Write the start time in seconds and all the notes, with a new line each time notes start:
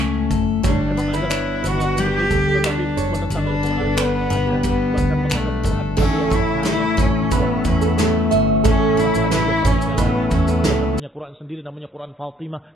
Already playing: A2 A3 C#4 E4 A4
0.00 C#2
0.31 F#1 A4, kick, shaker
0.63 G1 G3 D4 C#5, kick, shaker
0.97 B3, shaker
1.13 E4 B4, finger snap, shaker
1.30 D4 C#5, finger snap, shaker
1.63 G1 D4 B4, shaker
1.67 F#4
1.81 shaker
1.97 G3 G4, shaker
2.30 D2 A4, kick, shaker
2.64 D4, finger snap, shaker
2.68 D4
2.97 F#1 A4 C#5, shaker
3.15 shaker
3.30 G1 G3 D4, shaker
3.47 B4
3.63 B3, shaker
3.80 G1 A4
3.97 D4 B4, finger snap, shaker
4.02 B3
4.30 G1 D4, shaker
4.46 G4
4.63 G3, kick, shaker
4.69 B3
4.98 D2, kick, shaker
5.30 B1 D4, finger snap, shaker
5.36 A3
5.63 G1 A4, kick, shaker
5.97 A1 A2 A4 E5 C#6 E6, kick, crash
6.01 C#4
6.30 E4 C#5, kick, shaker
6.36 E4
6.63 A3 B4, snare, shaker
6.68 E4
6.97 A1 C#4 C#5, kick, shaker
7.01 C#4
7.31 A2 B3 B4, kick, shaker
7.65 E2 C#4 E4, kick, shaker
7.81 B3 A4, shaker
7.98 A3 C#5, snare, shaker
8.31 G1 C#4 E5, shaker
8.64 A1 A2 C#4 A4, kick, shaker
8.97 E4 C#5, shaker
9.15 A1, shaker
9.31 A3 E4 B4, snare, shaker
9.64 A1 C#4 C#5, kick, shaker
9.81 shaker
9.98 A2 B3 B4, kick, shaker
10.31 E2 C#4 E4, kick, shaker
10.47 B3 A4, shaker
10.64 C#2 A3, snare, shaker